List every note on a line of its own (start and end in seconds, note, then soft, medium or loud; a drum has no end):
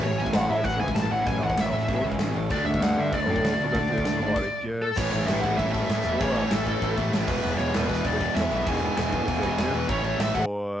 0.00 0.16 A1 loud
0.00 0.48 A2 medium
0.00 0.17 A2 medium
0.00 0.49 E3 loud
0.00 0.18 E3 medium
0.00 0.49 A3 medium
0.00 0.48 C#4 medium
0.00 0.47 E4 loud
0.00 0.20 C#5 medium
0.18 0.32 A1 medium
0.18 0.33 A2 medium
0.18 0.33 E3 medium
0.18 0.34 G#5 medium
0.26 kick medium
0.33 0.47 A1 medium
0.33 0.48 A2 medium
0.33 0.48 E3 medium
0.33 0.50 F#5 medium
0.33 snare loud
0.33 open hi-hat medium
0.48 0.62 A2 medium
0.48 0.63 A2 medium
0.48 1.09 A2 medium
0.48 0.64 E3 medium
0.48 1.09 E3 medium
0.48 1.11 A3 medium
0.48 1.10 C#4 medium
0.48 1.10 E4 medium
0.48 0.64 E5 medium
0.64 0.78 A1 medium
0.64 0.79 A2 medium
0.64 0.79 E3 medium
0.64 0.80 F#5 loud
0.64 kick loud
0.64 open hi-hat medium
0.80 0.94 C#2 medium
0.80 0.94 A2 medium
0.80 0.95 E3 medium
0.80 0.95 G#5 medium
0.88 kick medium
0.95 1.09 A1 medium
0.95 1.10 A2 medium
0.95 1.10 E3 medium
0.95 1.11 A5 loud
0.95 snare loud
0.95 open hi-hat medium
1.10 1.24 A1 loud
1.10 1.72 A2 loud
1.10 1.24 A2 medium
1.10 1.72 E3 loud
1.10 1.25 E3 medium
1.10 1.74 A3 loud
1.10 1.73 C#4 medium
1.10 1.72 E4 loud
1.10 1.27 F#5 loud
1.26 1.40 A1 loud
1.26 1.41 A2 medium
1.26 1.41 E3 medium
1.26 1.43 G#5 loud
1.26 kick loud
1.26 open hi-hat medium
1.42 1.55 A1 medium
1.42 1.56 A2 medium
1.42 1.57 E3 medium
1.42 1.59 F#5 medium
1.50 kick medium
1.57 1.71 A1 medium
1.57 1.72 A2 medium
1.57 1.72 E3 medium
1.57 2.03 E5 medium
1.57 snare loud
1.57 open hi-hat medium
1.73 1.86 A2 medium
1.73 1.87 A2 medium
1.73 2.36 A2 medium
1.73 1.88 E3 medium
1.73 2.35 E3 medium
1.73 2.50 A3 loud
1.73 2.35 C#4 medium
1.73 2.34 E4 loud
1.88 2.02 A1 medium
1.88 2.03 A2 medium
1.88 2.04 E3 medium
1.88 kick loud
1.88 open hi-hat medium
2.03 2.17 C#2 loud
2.03 2.19 A2 medium
2.03 2.19 E3 medium
2.12 kick medium
2.19 2.32 A1 medium
2.19 2.34 A2 medium
2.19 2.34 E3 medium
2.19 snare loud
2.19 open hi-hat medium
2.35 2.48 A1 loud
2.35 2.50 A2 medium
2.35 2.50 E3 medium
2.49 2.63 D2 loud
2.49 3.10 D3 medium
2.49 2.66 D3 medium
2.49 3.12 A3 loud
2.49 2.66 A3 loud
2.49 3.11 D4 loud
2.49 2.66 D4 loud
2.49 3.12 F#4 loud
2.49 2.65 D5 medium
2.49 kick loud
2.49 open hi-hat medium
2.65 2.79 D2 medium
2.65 2.81 D3 medium
2.65 2.81 A3 medium
2.65 2.82 E5 loud
2.74 kick loud
2.80 2.94 D2 loud
2.80 2.96 D3 medium
2.80 2.96 A3 medium
2.80 3.00 F#5 loud
2.80 snare loud
2.80 open hi-hat medium
2.95 3.10 D3 medium
2.95 3.12 D3 medium
2.95 3.10 A3 medium
2.99 3.12 A3 medium
2.99 3.14 E5 loud
3.11 3.25 D2 medium
3.11 3.73 D3 medium
3.11 3.27 D3 medium
3.11 3.74 A3 medium
3.11 3.28 A3 loud
3.11 3.74 D4 loud
3.11 3.74 F#4 medium
3.11 4.63 D5 medium
3.11 kick loud
3.11 open hi-hat medium
3.27 3.40 F#2 medium
3.27 3.43 D3 medium
3.27 3.43 A3 medium
3.36 kick medium
3.42 3.56 D2 loud
3.42 3.59 D3 medium
3.42 3.59 A3 loud
3.42 snare loud
3.42 open hi-hat medium
3.57 3.71 D2 loud
3.57 3.72 D3 medium
3.57 3.72 A3 medium
3.62 3.75 D3 medium
3.62 3.75 A3 medium
3.74 3.87 D2 loud
3.74 4.35 D3 medium
3.74 3.90 D3 medium
3.74 4.36 A3 medium
3.74 3.90 A3 medium
3.74 4.36 D4 medium
3.74 4.36 F#4 loud
3.74 kick loud
3.74 open hi-hat medium
3.90 4.03 D2 medium
3.90 4.05 D3 medium
3.90 4.05 A3 medium
3.98 kick medium
4.05 4.18 D2 medium
4.05 4.20 D3 medium
4.05 4.21 A3 medium
4.05 snare loud
4.05 open hi-hat medium
4.20 4.33 G#1 medium
4.20 4.35 D3 medium
4.20 4.36 A3 medium
4.36 kick loud
4.36 crash loud
4.82 4.97 A4 medium
4.96 5.09 A1 loud
4.96 5.42 A2 loud
4.96 5.14 A2 medium
4.96 5.45 E3 loud
4.96 5.13 E3 loud
4.96 5.43 A3 medium
4.96 5.12 A3 loud
4.96 5.43 C#4 medium
4.96 5.43 E4 loud
4.96 5.10 C#5 loud
4.96 kick loud
4.96 crash loud
5.12 5.24 A1 medium
5.12 5.27 A2 medium
5.12 5.28 E3 medium
5.12 5.28 A3 medium
5.12 5.27 C#5 medium
5.12 crash medium
5.26 5.40 A1 loud
5.26 5.43 A2 loud
5.26 5.43 E3 medium
5.26 5.42 A3 loud
5.26 5.41 E5 loud
5.26 snare loud
5.26 crash medium
5.41 5.55 A1 medium
5.41 5.57 A2 medium
5.41 5.58 E3 loud
5.41 5.59 A3 loud
5.41 6.20 A3 medium
5.41 6.20 C#4 loud
5.41 6.22 E4 medium
5.41 5.57 F#5 loud
5.41 kick medium
5.41 crash medium
5.45 6.19 A2 medium
5.45 6.21 E3 medium
5.57 5.81 A1 medium
5.57 5.73 A2 medium
5.57 5.73 E3 loud
5.57 5.72 A3 loud
5.57 5.71 E5 loud
5.57 kick medium
5.57 crash medium
5.72 5.88 A2 medium
5.72 5.90 E3 medium
5.72 5.89 A3 loud
5.72 6.16 E5 loud
5.72 kick medium
5.72 crash medium
5.89 6.01 A2 loud
5.89 6.05 A2 medium
5.89 6.05 E3 medium
5.89 6.04 A3 loud
5.89 snare loud
5.89 crash medium
6.04 6.16 E1 medium
6.04 6.20 A2 medium
6.04 6.22 E3 medium
6.04 6.21 A3 loud
6.04 crash medium
6.20 6.43 A1 loud
6.20 6.66 A2 loud
6.20 6.36 A2 medium
6.20 6.68 E3 loud
6.20 6.36 E3 loud
6.20 6.67 A3 loud
6.20 6.35 A3 loud
6.20 6.66 C#4 loud
6.20 6.66 E4 loud
6.20 6.53 C#5 loud
6.20 kick loud
6.20 crash loud
6.36 6.51 A2 medium
6.36 6.52 E3 medium
6.36 6.52 A3 loud
6.36 crash medium
6.51 6.74 A1 loud
6.51 6.67 A2 medium
6.51 6.67 E3 medium
6.51 6.66 A3 loud
6.51 6.95 A4 medium
6.51 snare loud
6.51 crash medium
6.66 6.81 A2 medium
6.66 7.29 A2 medium
6.66 6.83 E3 medium
6.66 7.28 E3 medium
6.66 6.82 A3 loud
6.66 7.28 A3 medium
6.66 7.28 C#4 medium
6.66 7.30 E4 medium
6.66 kick medium
6.66 crash medium
6.82 6.93 A1 medium
6.82 6.98 A2 medium
6.82 6.97 E3 medium
6.82 6.96 A3 medium
6.82 kick loud
6.82 crash medium
6.97 7.09 A1 medium
6.97 7.12 A2 loud
6.97 7.13 E3 loud
6.97 7.13 A3 loud
6.97 kick medium
6.97 crash medium
7.13 7.24 A1 medium
7.13 7.28 A2 medium
7.13 7.28 E3 medium
7.13 7.28 A3 loud
7.13 snare loud
7.13 crash medium
7.28 7.39 E1 loud
7.28 7.44 E2 loud
7.28 7.42 B2 loud
7.28 7.73 E3 loud
7.28 7.43 E3 loud
7.28 7.74 G#3 medium
7.28 7.75 B3 loud
7.28 7.76 E4 loud
7.28 7.42 B4 medium
7.28 kick loud
7.28 crash loud
7.43 7.55 E1 loud
7.43 7.57 E2 medium
7.43 7.58 B2 loud
7.43 7.58 E3 loud
7.43 7.49 B4 medium
7.43 crash loud
7.58 7.70 E1 loud
7.58 7.74 E2 medium
7.58 7.72 B2 loud
7.58 7.73 E3 medium
7.58 7.73 C#5 loud
7.58 crash medium
7.73 7.86 E1 loud
7.73 7.87 E2 medium
7.73 7.88 B2 medium
7.73 7.89 E3 loud
7.73 8.52 E3 medium
7.73 8.50 G#3 medium
7.73 8.51 B3 medium
7.73 8.54 E4 medium
7.73 8.06 B4 loud
7.73 snare loud
7.73 crash loud
7.88 8.01 E1 medium
7.88 8.04 E2 loud
7.88 8.03 B2 medium
7.88 8.03 E3 loud
7.88 kick medium
7.88 crash medium
8.04 8.27 E1 loud
8.04 8.17 E2 medium
8.04 8.19 B2 medium
8.04 8.20 E3 loud
8.04 8.35 D5 loud
8.04 kick loud
8.04 crash medium
8.19 8.34 E2 loud
8.19 8.33 B2 loud
8.19 8.33 E3 loud
8.19 kick medium
8.19 crash medium
8.34 8.48 E2 medium
8.34 8.47 E2 loud
8.34 8.48 B2 medium
8.34 8.50 E3 loud
8.34 8.64 E5 loud
8.34 snare loud
8.34 crash medium
8.49 8.62 B1 medium
8.49 8.66 E2 medium
8.49 8.66 B2 medium
8.49 8.66 E3 loud
8.49 8.96 E3 loud
8.49 8.97 G#3 loud
8.49 crash medium
8.53 8.97 B3 loud
8.53 8.98 E4 loud
8.66 8.89 E1 loud
8.66 8.81 E2 medium
8.66 8.81 B2 loud
8.66 8.82 E3 loud
8.66 8.96 G#5 loud
8.66 kick loud
8.66 crash loud
8.82 8.97 E2 medium
8.82 8.97 B2 medium
8.82 8.96 E3 medium
8.82 crash medium
8.97 9.19 E1 loud
8.97 9.11 E2 medium
8.97 9.11 B2 medium
8.97 9.88 E3 medium
8.97 9.13 E3 loud
8.97 9.74 G#3 medium
8.97 9.74 B3 medium
8.97 9.90 E4 loud
8.97 9.76 G#5 loud
8.97 snare loud
8.97 crash medium
9.12 9.28 E2 medium
9.12 9.27 B2 loud
9.12 9.27 E3 loud
9.12 kick medium
9.12 crash medium
9.27 9.39 E1 medium
9.27 9.41 E2 medium
9.27 9.42 B2 medium
9.27 9.44 E3 loud
9.27 kick loud
9.27 crash medium
9.43 9.54 E1 loud
9.43 9.58 E2 loud
9.43 9.57 B2 loud
9.43 9.58 E3 loud
9.43 kick medium
9.43 crash medium
9.57 9.69 E1 loud
9.57 9.72 E2 medium
9.57 9.73 B2 medium
9.57 9.74 E3 loud
9.57 snare loud
9.57 crash medium
9.73 9.84 E1 medium
9.73 9.88 E2 medium
9.73 9.87 B2 loud
9.73 9.88 E3 loud
9.73 9.89 B4 medium
9.73 crash medium
9.88 10.00 A1 loud
9.88 10.05 A2 loud
9.88 10.34 A2 medium
9.88 10.04 E3 medium
9.88 10.34 E3 loud
9.88 10.03 A3 loud
9.88 10.33 A3 medium
9.88 10.32 C#4 loud
9.88 10.32 E4 medium
9.88 10.03 C#5 loud
9.88 kick loud
9.88 crash medium
10.03 10.15 A1 medium
10.03 10.18 A2 medium
10.03 10.20 E3 medium
10.03 10.19 A3 loud
10.03 10.20 C#5 medium
10.03 crash medium
10.18 10.30 A1 loud
10.18 10.35 A2 loud
10.18 10.35 E3 medium
10.18 10.33 A3 medium
10.18 10.36 E5 loud
10.18 snare loud
10.18 crash loud
10.32 10.46 A1 medium
10.32 10.46 A2 medium
10.32 10.46 E3 medium
10.32 10.46 A3 loud
10.32 10.46 A3 medium
10.32 10.46 C#4 medium
10.32 10.46 E4 medium
10.32 10.46 F#5 medium
10.32 kick medium
10.32 crash medium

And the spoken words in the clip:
egentlig bare alt som jeg kunne finne av kampsport. Eh, og på den tiden så var det ikke så mye internett og så. Jeg hadde ikke, liksom ikke tilgang på det, så da gikk jeg ofte til biblioteket og